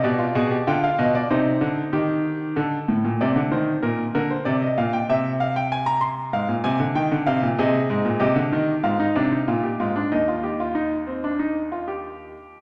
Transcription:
<<
  \new Staff \with { instrumentName = "Grand piano" } { \time 4/4 \key c \minor \tempo 4 = 95 << { d''4 g''16 f''16 ees''16 d''16 c''2 | a'4 d''8 c''8 bes'8 bes'16 c''16 d''16 ees''16 f''16 g''16 | e''8 f''16 g''16 aes''16 bes''16 c'''8 f''8 aes''8 g''8 f''8 | \key ees \major ees''4 ees''4 f''2 |
ees''2.~ ees''8 r8 | } \\ { g'16 f'16 aes'16 g'16 f'4 ees'4 g'4 | r1 | r1 | aes'4 g'4 f'16 ees'16 d'16 ees'16 f'16 g'16 f'16 d'16 |
ees'16 f'16 g'16 f'16 ees'8 c'16 d'16 ees'8 f'16 g'4~ g'16 | } >> }
  \new Staff \with { instrumentName = "Grand piano" } { \clef bass \time 4/4 \key c \minor b,8 b,8 d8 b,8 c8 d8 ees4 | d8 a,16 bes,16 c16 d16 ees8 bes,8 d8 c8 bes,8 | c2 aes,16 bes,16 c16 d16 ees16 d16 c16 bes,16 | \key ees \major c8 aes,16 bes,16 c16 d16 ees8 aes,8 c8 bes,8 aes,8 |
ees,2.~ ees,8 r8 | }
>>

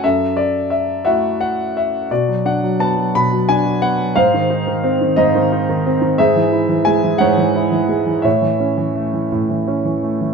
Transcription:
<<
  \new Staff \with { instrumentName = "Grand piano" } { \time 6/8 \key b \dorian \tempo 4. = 58 << { e''8 d''8 e''8 <e'' fis''>8 fis''8 e''8 | d''8 fis''8 a''8 b''8 gis''8 fis''8 | eis''4. dis''4 r8 | e''4 gis''8 fis''4. |
e''4. r4. | } \\ { a'4. r4. | fis'4. r4. | bis'4. r4. | gis'4. cis''4. |
cis''4. r4. | } >> }
  \new Staff \with { instrumentName = "Grand piano" } { \clef bass \time 6/8 \key b \dorian fis,4. <a e' fis'>4. | b,16 fis16 d'16 fis16 b16 fis16 b,16 fis16 d'16 fis16 b16 fis16 | gis,16 dis16 dis'16 dis16 bis16 dis16 gis,16 dis16 dis'16 dis16 bis16 dis16 | gis,16 e16 e'16 e16 gis16 e16 gis,16 e16 e'16 e16 gis16 e16 |
a,16 e16 cis'16 e16 a16 e16 a,16 e16 cis'16 e16 a16 e16 | }
>>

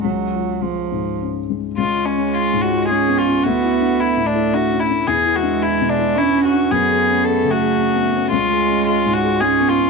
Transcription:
<<
  \new Staff \with { instrumentName = "Violin" } { \time 3/4 \key cis \phrygian \tempo 4 = 110 r2. | eis'8 cis'8 eis'8 fis'8 gis'8 eis'8 | fis'4 e'8 d'8 fis'8 e'8 | gis'8 fis'8 e'8 d'8 e'8 fis'8 |
gis'4 a'8 fis'4. | eis'4 eis'8 fis'8 gis'8 eis'8 | }
  \new Staff \with { instrumentName = "Harmonium" } { \time 3/4 \key cis \phrygian << { r2. | cis''2. | e''2.~ | e''2. |
cis''2.~ | cis''2. | } \\ { r2. | eis'2. | e'2.~ | e'2. |
gis'2. | eis'2. | } >> }
  \new Staff \with { instrumentName = "Harmonium" } { \time 3/4 \key cis \phrygian r2. | gis2. | a2. | b2. |
a2. | gis2. | }
  \new Staff \with { instrumentName = "Felt piano" } { \time 3/4 \key cis \phrygian <cis, gis>8 eis'8 gis8 gis,8 cis'8 gis8 | \tuplet 3/2 { cis,8 eis'8 cis'8 eis'8 gis,8 eis'8 cis'8 b8 cis'8 } | \tuplet 3/2 { d,8 e'8 d'8 e'8 a,8 e'8 d'8 cis'8 d'8 } | \tuplet 3/2 { e,8 e'8 d'8 e'8 b,8 e'8 d'8 cis'8 d'8 } |
\tuplet 3/2 { fis,8 gis'8 cis'8 gis'8 cis8 gis'8 cis'8 b8 cis'8 } | \tuplet 3/2 { cis,8 gis'8 cis'8 gis'8 gis,8 gis'8 cis'8 b8 cis'8 } | }
  \new Staff \with { instrumentName = "Cello" } { \time 3/4 \key cis \phrygian fis4 eis4 r4 | r8 gis4. cis'4 | b4. a4 r8 | r8 gis4. cis'4 |
b4. a4 r8 | gis2 cis'4 | }
>>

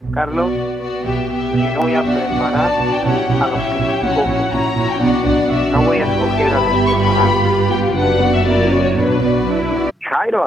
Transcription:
<<
  \new Staff \with { instrumentName = "Violin section" } { \time 2/4 \key b \minor \tempo 4 = 121 << { r2 | r4 e''8. g''16 | fis''4 a''8. g''16 | fis''4 e''8. g''16 |
fis''4 ais''8. g''16 | fis''4 e''8 r8 | g''8. a''16 b''8. cis'''16 | b''4. g''8 |
fis''8. e''16 d''8. cis''16 | b'4. r8 | } \\ { r8 d''4 d''8 | e''8 e''8 r8 e''8 | r2 | r2 |
r2 | r2 | r2 | r2 |
r2 | r2 | } >> }
  \new Staff \with { instrumentName = "Violin section" } { \time 2/4 \key b \minor r8 fis'4 fis'8 | g'8 g'4 g'8 | <fis' d''>8 <fis' d''>8 <fis' d''>8 <fis' d''>8 | <g' cis''>8 <g' cis''>8 <g' cis''>8 <g' cis''>8 |
<fis' cis''>8 <fis' cis''>8 <fis' cis''>8 <fis' cis''>8 | <fis' d''>8 <fis' d''>8 <fis' d''>8 <fis' d''>8 | <e' b'>8 <g' e''>8 <e' b'>8 <g' e''>8 | <g' b'>8 <f' g'>8 <g' b'>8 <f' g'>8 |
<d' b'>8 <fis' d''>8 <e' ais'>8 <fis' cis''>8 | <d' b'>8 <fis' d''>8 <d' b'>8 <fis' d''>8 | }
  \new Staff \with { instrumentName = "Viola section" } { \time 2/4 \key b \minor r8 b4 b8 | b8 b4 b8 | <b d'>8 <b d'>8 <b d'>8 <b d'>8 | <cis' e'>8 <cis' e'>8 <cis' e'>8 <cis' e'>8 |
<cis' e'>8 <cis' e'>8 <cis' e'>8 <cis' e'>8 | <b d'>8 <b d'>8 <b d'>8 <b d'>8 | <g e'>8 <b g'>8 <g e'>8 <b g'>8 | <g f'>8 <b g'>8 <g f'>8 <b g'>8 |
<fis d'>8 b8 <ais e'>8 <cis' fis'>8 | <fis d'>8 b8 <fis d'>8 b8 | }
  \new Staff \with { instrumentName = "Cello section" } { \clef bass \time 2/4 \key b \minor b,4 b,4 | b,4 b,4 | b,8 b,8 b,8 b,8 | b,8 b,8 b,8 b,8 |
ais,8 ais,8 ais,8 ais,8 | b,8 b,8 b,8 b,8 | g,2~ | g,2 |
fis,2 | b,4 e'8. g'16 | }
  \new Staff \with { instrumentName = "Double bass section" } { \clef bass \time 2/4 \key b \minor b,,4 r4 | b,,4 r4 | b,,8 b,,8 b,,8 b,,8 | b,,8 b,,8 b,,8 b,,8 |
ais,,8 ais,,8 ais,,8 ais,,8 | b,,8 b,,8 b,,8 b,,8 | g,,2~ | g,,2 |
fis,,2 | b,,4. r8 | }
>>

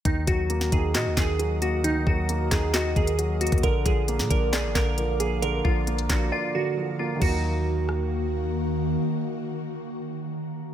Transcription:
<<
  \new Staff \with { instrumentName = "Ambient pad" } { \time 4/4 \key ees \minor \tempo 4 = 134 << { <ges'' ees'''>1~ | <ges'' ees'''>1 | <f'' d'''>1~ | <f'' d'''>1 |
<ees bes ges'>1~ | <ees bes ges'>1 | } \\ { bes'1~ | bes'1~ | bes'1~ | bes'1 |
r1 | r1 | } >> }
  \new Staff \with { instrumentName = "Synth keys" } { \time 4/4 \key ees \minor ees'8 ges'4 aes'8 ges'8 aes'4 ges'8 | ees'8 ges'4 aes'8 ges'8 aes'4 ges'8 | bes'8 aes'4 bes'8 aes'8 bes'4 aes'8 | bes'8 f'4 ges'8 f'8 ges'4 f'8 |
ges'2. r4 | r1 | }
  \new Staff \with { instrumentName = "Felt piano" } { \clef bass \time 4/4 \key ees \minor ees8 ges8 bes8 ees'8 ees''8 ees8 ges8 bes8 | ees8 ges8 bes8 ees'8 ees''8 ees8 ges8 bes8 | d8 f8 bes8 d'8 d''8 d8 f8 bes8 | d8 f8 bes8 d'8 d''8 d8 f8 bes8 |
<ees ges bes ees'>1~ | <ees ges bes ees'>1 | }
  \new Staff \with { instrumentName = "808-style bass" } { \clef bass \time 4/4 \key ees \minor ees,8 ees,4 ees,8 bes,16 ees,16 ees,4. | d,8 ees,4 ees,4 ees,4~ ees,16 ees,16 | bes,,8 bes,,8. bes,16 bes,,8. aes,,16 bes,,4.~ | bes,,8 bes,,4 bes,,8 r2 |
ees,1 | r1 | }
  \new DrumStaff \with { instrumentName = "Drums" } \drummode { \time 4/4 <hh bd>8 <hh bd>8 hh16 sn16 <hh bd>8 <hc hh sn>8 <hc hh bd sn>8 hh8 hh8 | hh8 bd8 hh8 <hc hh bd sn>8 <hc hh sn>8 <hh bd>16 hh16 hh8 <hh hho>32 hh32 <hh bd>32 hh32 | <hh bd>8 <hh bd>8 hh16 sn16 <hh bd>8 <hc hh sn>8 <hc hh bd sn>8 hh8 hh8 | hh8 bd8 hh16 hh16 <hc hh bd sn>8 r4 r4 |
<cymc bd>4 r8 ss8 r4 r4 | r4 r4 r4 r4 | }
>>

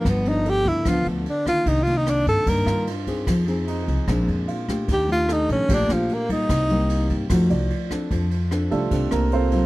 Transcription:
<<
  \new Staff \with { instrumentName = "Grand piano" } { \time 4/4 \key c \dorian \tempo 4 = 149 r4 a'4~ a'16 r4. r16 | r2 r8 f'4~ f'16 r16 | r4 ees'16 aes'4~ aes'16 r8 f'4~ | f'16 r8. a'4~ a'16 r4. r16 |
r2 r8 d''4~ d''16 r16 | \key f \major r4. <f' a'>4 <bes bes'>8 <c' f' a' c''>4 | }
  \new Staff \with { instrumentName = "Grand piano" } { \time 4/4 \key c \dorian r1 | r1 | r1 | r1 |
r1 | \key f \major r4. <g a d'>8 r2 | }
  \new Staff \with { instrumentName = "Tenor saxophone" } { \time 4/4 \key c \dorian b8 ees'8 g'8 e'8 f'8 a8 d'8 f'8 | \tuplet 3/2 { ees'8 f'8 ees'8 } d'8 a'8 bes'4 r4 | r1 | g'8 f'8 ees'8 des'8 d'8 f8 bes8 ees'8~ |
ees'2 r2 | \key f \major r1 | }
  \new Staff \with { instrumentName = "Nylon-string guitar" } { \time 4/4 \key c \dorian << { <f ces' d'>8 <f b d'>4. <f b d'>4 r8 <ees bes d'>8~ | <ees bes d'>8 <ees bes d'>4. <ees bes d'>4 r8 <c' ees' aes'>8~ | <c' ees' aes'>8 <c' ees' aes'>4. <aes c' d'>4. <a d' g'>8~ | <a d' g'>8 <a d' g'>4. <a d' g'>4. <g bes ees'>8~ |
<g bes ees'>8 <g bes ees'>4. <a ees' ges'>4 r8 <c' d' a'>8~ | \key f \major <c' d' a'>8 r8 <c' d' a'>8 r8 <c' d' a'>4 r8 <ges c' f'>8 | } \\ { g,2 d2 | c2 g,2 | f2 bes,2 | ees2 bes,2 |
c2 f2 | f2 c2 | } >> }
  \new Staff \with { instrumentName = "Upright bass" } { \clef bass \time 4/4 \key c \dorian g,,4. d,16 r16 d,8 d,8 r4 | c,4. g,16 r16 g,8 g,8 r4 | f,4. c,16 r16 bes,,8 f,8 r4 | ees,4. bes,,16 r16 bes,,8 bes,,8 r4 |
c,4. g,16 r16 f,8 c,8 r4 | \key f \major f,4. c,8 c,8 c,4. | }
  \new DrumStaff \with { instrumentName = "Drums" } \drummode { \time 4/4 <bd cymr ss>8 cymr8 cymr8 <bd cymr>8 <bd cymr ss>8 cymr8 cymr8 <bd cymr ss>8 | <bd cymr>8 cymr8 <cymr ss>8 <bd cymr>8 <bd cymr>8 <cymr ss>8 cymr8 <bd cymr>8 | <bd cymr ss>8 cymr8 cymr8 <bd cymr>8 <bd cymr ss>8 cymr8 cymr8 <bd cymr ss>8 | <bd cymr>8 cymr8 <cymr ss>8 <bd cymr>8 <bd cymr>8 <cymr ss>8 cymr8 <bd cymr>8 |
<bd cymr ss>8 cymr8 cymr8 <bd cymr>8 <bd cymr ss>8 cymr8 cymr8 <bd cymr ss>8 | <bd cymr>8 cymr8 <cymr ss>8 <bd cymr>8 <bd cymr>8 <cymr ss>8 cymr8 <bd cymr>8 | }
>>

